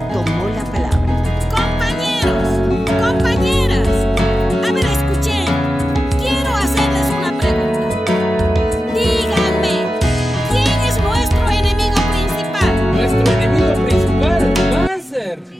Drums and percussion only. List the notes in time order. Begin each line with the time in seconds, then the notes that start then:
0.27 cross-stick, shaker
0.60 shaker
0.76 kick
0.92 kick, shaker
1.25 shaker
1.41 shaker
1.57 cross-stick, shaker
1.90 shaker
2.05 shaker
2.22 kick, shaker
2.55 shaker
2.87 cross-stick, shaker
3.20 kick, shaker
3.36 kick
3.52 shaker
3.85 kick, shaker
4.01 shaker
4.17 cross-stick, shaker
4.50 shaker
4.65 shaker
4.82 kick, shaker
5.14 shaker
5.47 cross-stick, shaker
5.79 shaker
5.96 kick
6.11 kick, shaker
6.45 shaker
6.61 shaker
6.77 cross-stick, shaker
7.10 shaker
7.25 shaker
7.42 kick, shaker
7.74 shaker
7.91 shaker
8.07 cross-stick, shaker
8.39 kick, shaker
8.56 kick
8.72 shaker
9.04 kick, shaker
9.21 shaker
9.37 cross-stick, shaker
9.70 shaker
10.01 kick, crash, shaker
10.18 shaker
10.51 shaker
10.66 snare, shaker
10.82 shaker
10.99 kick
11.15 kick, shaker
11.30 kick, shaker
11.47 shaker
11.64 kick
11.80 shaker
11.96 snare, shaker
12.12 shaker
12.29 shaker
12.44 shaker
12.61 kick, shaker
12.77 shaker
13.10 shaker
13.26 snare, shaker
13.42 shaker
13.59 kick
13.75 shaker
13.90 kick, shaker
14.07 shaker
14.23 kick
14.40 shaker
14.56 snare, shaker
14.72 shaker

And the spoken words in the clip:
tomó la palabra. Compañeros, compañeras, a ver, escuchen. Quiero hacerles una pregunta. Díganme, ¿quién es nuestro enemigo principal? Nuestro enemigo principal, Banzer.